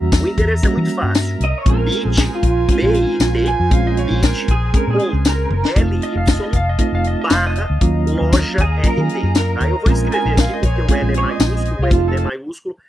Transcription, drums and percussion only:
0.12 kick medium
0.12 snare loud
0.12 closed hi-hat medium
0.12 tambourine loud
0.38 kick medium
0.38 closed hi-hat medium
0.63 kick medium
0.63 closed hi-hat medium
0.89 closed hi-hat medium
1.15 snare loud
1.15 closed hi-hat medium
1.15 tambourine loud
1.41 closed hi-hat medium
1.66 kick loud
1.66 closed hi-hat medium
1.92 closed hi-hat medium
2.17 kick medium
2.17 snare loud
2.17 closed hi-hat medium
2.17 tambourine loud
2.43 kick medium
2.43 closed hi-hat medium
2.69 kick medium
2.69 closed hi-hat medium
2.94 closed hi-hat medium
3.20 snare loud
3.20 closed hi-hat medium
3.20 tambourine loud
3.46 closed hi-hat medium
3.71 kick loud
3.71 closed hi-hat medium
3.97 closed hi-hat medium
4.23 kick medium
4.23 snare loud
4.23 closed hi-hat medium
4.23 tambourine loud
4.48 kick medium
4.48 closed hi-hat medium
4.74 kick medium
4.74 closed hi-hat medium
4.99 closed hi-hat medium
5.25 snare loud
5.25 closed hi-hat medium
5.25 tambourine loud
5.51 high tom medium
5.65 snare medium
5.76 kick loud
5.76 closed hi-hat medium
6.02 closed hi-hat medium
6.27 kick medium
6.27 snare loud
6.27 closed hi-hat medium
6.27 tambourine loud
6.53 kick medium
6.53 closed hi-hat medium
6.79 kick medium
6.79 closed hi-hat medium
7.04 closed hi-hat medium
7.30 snare loud
7.30 closed hi-hat medium
7.30 tambourine loud
7.56 closed hi-hat medium
7.81 kick loud
7.81 closed hi-hat medium
8.07 closed hi-hat medium
8.33 kick medium
8.33 snare loud
8.33 closed hi-hat medium
8.33 tambourine loud
8.58 kick medium
8.58 closed hi-hat medium
8.84 kick medium
8.84 closed hi-hat medium
9.09 closed hi-hat medium
9.35 snare loud
9.35 closed hi-hat medium
9.35 tambourine loud
9.60 closed hi-hat medium
9.86 kick loud
9.86 closed hi-hat medium
10.12 closed hi-hat medium
10.37 kick medium
10.37 snare loud
10.37 closed hi-hat medium
10.37 tambourine loud
10.63 kick medium
10.63 closed hi-hat medium
10.89 kick medium
10.89 closed hi-hat medium
11.14 closed hi-hat medium
11.40 snare loud
11.40 closed hi-hat medium
11.40 tambourine loud
11.65 closed hi-hat medium
11.91 kick loud
11.91 closed hi-hat medium
12.17 closed hi-hat medium

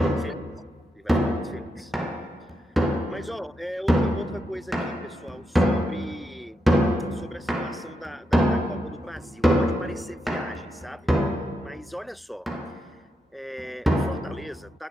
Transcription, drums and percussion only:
1.09 frame drum medium
1.94 frame drum soft
2.49 frame drum soft
2.76 frame drum medium
3.88 frame drum medium
4.72 frame drum medium
5.28 frame drum soft
5.55 frame drum medium
6.66 frame drum medium
7.49 frame drum medium
8.05 frame drum soft
8.33 frame drum medium
9.16 frame drum soft
9.44 frame drum medium
9.71 frame drum soft
10.27 frame drum medium
10.55 frame drum soft
10.81 frame drum soft
11.08 frame drum medium
12.46 frame drum soft
13.58 frame drum soft
13.86 frame drum medium

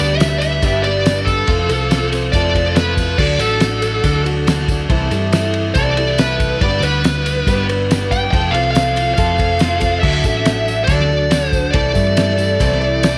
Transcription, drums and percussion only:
0.20 snare loud
0.20 ride loud
0.20 tambourine loud
0.42 ride medium
0.42 tambourine medium
0.62 kick loud
0.62 ride loud
0.62 tambourine medium
0.84 ride medium
1.06 snare loud
1.06 ride loud
1.06 tambourine loud
1.27 kick medium
1.27 snare soft
1.27 ride medium
1.27 tambourine medium
1.47 kick loud
1.47 ride loud
1.69 ride medium
1.69 tambourine medium
1.91 snare loud
1.91 ride loud
1.91 tambourine medium
2.12 ride medium
2.12 tambourine medium
2.33 kick loud
2.33 ride loud
2.33 tambourine medium
2.55 kick medium
2.55 ride medium
2.55 tambourine soft
2.76 snare loud
2.76 ride loud
2.76 tambourine medium
2.97 kick medium
2.97 snare soft
2.97 ride medium
2.97 tambourine medium
3.18 kick loud
3.18 crash loud
3.39 ride medium
3.39 tambourine medium
3.60 snare loud
3.60 ride loud
3.60 tambourine loud
3.82 ride medium
3.82 tambourine medium
4.04 kick loud
4.04 ride loud
4.04 tambourine medium
4.26 ride medium
4.47 snare loud
4.47 ride loud
4.47 tambourine loud
4.59 snare soft
4.68 kick medium
4.68 ride medium
4.68 tambourine medium
4.90 kick loud
4.90 ride loud
5.11 ride medium
5.11 tambourine medium
5.32 snare loud
5.32 ride loud
5.32 tambourine loud
5.54 ride medium
5.75 kick loud
5.75 ride loud
5.75 tambourine medium
5.97 ride medium
6.18 snare loud
6.18 ride loud
6.18 tambourine loud
6.40 kick medium
6.40 ride medium
6.40 tambourine medium
6.61 kick loud
6.61 ride loud
6.82 ride medium
6.82 tambourine medium
7.04 snare loud
7.04 ride loud
7.04 tambourine medium
7.26 ride medium
7.26 tambourine medium
7.47 kick loud
7.47 ride loud
7.47 tambourine medium
7.69 ride medium
7.91 snare loud
7.91 ride loud
7.91 tambourine loud
8.11 kick medium
8.11 ride medium
8.11 tambourine medium
8.33 kick loud
8.33 ride loud
8.33 tambourine soft
8.54 ride medium
8.75 snare loud
8.75 ride loud
8.75 tambourine loud
8.96 ride medium
8.96 tambourine medium
9.17 kick loud
9.17 ride loud
9.17 tambourine medium
9.38 kick medium
9.38 ride medium
9.38 tambourine soft
9.59 snare loud
9.59 ride loud
9.59 tambourine loud
9.81 kick medium
9.81 snare soft
9.81 ride medium
9.81 tambourine medium
10.03 kick loud
10.03 crash loud
10.24 kick medium
10.24 tambourine medium
10.46 snare loud
10.46 ride bell medium
10.46 tambourine loud
10.68 tambourine medium
10.87 kick loud
10.87 ride bell medium
10.87 tambourine medium
11.00 snare soft
11.31 snare loud
11.31 ride bell medium
11.31 tambourine loud
11.53 kick medium
11.53 tambourine medium
11.74 kick loud
11.74 ride bell medium
11.95 kick medium
11.95 tambourine medium
12.17 snare loud
12.17 ride bell medium
12.17 tambourine medium
12.29 snare soft
12.38 tambourine medium
12.60 kick loud
12.60 ride bell medium
12.60 tambourine medium
12.72 snare soft
13.03 snare loud
13.03 ride bell medium
13.03 tambourine loud

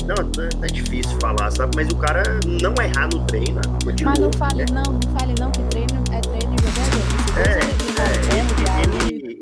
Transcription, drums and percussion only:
0.17 closed hi-hat medium
0.34 closed hi-hat medium
0.51 closed hi-hat medium
0.69 closed hi-hat medium
0.86 closed hi-hat medium
1.03 closed hi-hat medium
1.21 closed hi-hat medium
1.38 closed hi-hat medium
1.55 closed hi-hat medium
1.73 closed hi-hat medium
1.90 closed hi-hat medium
2.07 closed hi-hat medium
2.25 closed hi-hat medium
2.42 closed hi-hat medium
2.59 closed hi-hat medium
2.77 closed hi-hat medium
2.94 closed hi-hat medium
3.11 closed hi-hat medium
3.29 closed hi-hat medium
3.46 closed hi-hat medium
3.63 closed hi-hat medium
3.81 closed hi-hat medium
3.98 closed hi-hat medium
4.15 closed hi-hat medium
4.33 closed hi-hat medium
4.50 closed hi-hat loud
4.67 closed hi-hat medium
4.85 closed hi-hat medium
5.02 closed hi-hat medium
5.19 closed hi-hat medium
5.37 closed hi-hat medium
5.54 closed hi-hat medium
5.71 closed hi-hat medium
5.89 closed hi-hat medium
6.06 closed hi-hat medium
6.23 closed hi-hat medium
6.41 closed hi-hat medium
6.58 kick loud
6.58 closed hi-hat loud
6.58 crash loud
6.58 ride medium
6.58 shaker soft
6.67 snare soft
6.76 closed hi-hat medium
6.76 ride medium
6.76 shaker soft
6.84 shaker medium
6.93 snare loud
6.93 closed hi-hat medium
6.93 open hi-hat medium
6.93 shaker soft
7.02 snare medium
7.10 snare soft
7.10 closed hi-hat medium
7.10 ride medium
7.10 shaker soft
7.19 snare soft
7.19 shaker soft
7.28 closed hi-hat loud
7.28 ride medium
7.28 shaker medium
7.45 kick loud
7.45 closed hi-hat medium
7.45 ride medium
7.45 shaker soft
7.62 snare loud
7.62 closed hi-hat medium
7.62 ride medium
7.62 shaker soft
7.71 kick medium
7.71 ride soft
7.80 snare loud
7.80 closed hi-hat medium
7.80 open hi-hat medium
7.88 snare loud
7.88 snare medium
7.88 open hi-hat medium
7.97 snare loud
7.97 closed hi-hat medium
7.97 open hi-hat medium
7.97 shaker soft
8.06 snare loud
8.06 snare soft
8.06 open hi-hat medium
8.14 closed hi-hat medium
8.14 ride medium
8.14 shaker soft
8.23 snare soft
8.23 shaker medium
8.32 snare loud
8.32 closed hi-hat loud
8.32 ride medium
8.32 shaker soft
8.49 closed hi-hat medium
8.49 ride medium
8.49 shaker soft
8.58 snare soft
8.58 ride soft
8.58 shaker soft
8.66 closed hi-hat medium
8.66 ride medium
8.66 shaker soft
8.84 kick loud
8.84 closed hi-hat medium
8.84 ride medium
8.84 shaker soft
8.92 snare medium
9.01 snare loud
9.01 closed hi-hat medium
9.01 ride medium
9.01 shaker soft

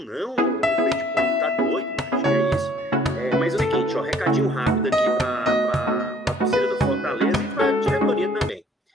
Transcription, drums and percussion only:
0.92 cajon slap loud
1.99 cajon slap loud
2.52 cajon bass loud
3.06 cajon bass loud
3.06 cajon slap loud
3.60 cajon bass loud
4.13 cajon bass loud
4.13 cajon slap loud
4.67 cajon bass loud
5.20 cajon bass loud
5.20 cajon slap loud
5.74 cajon bass loud
6.27 cajon bass loud
6.27 cajon slap loud
6.81 cajon bass loud
7.34 cajon bass loud
7.34 cajon slap loud
7.88 cajon bass loud
8.41 cajon bass loud
8.41 cajon slap loud

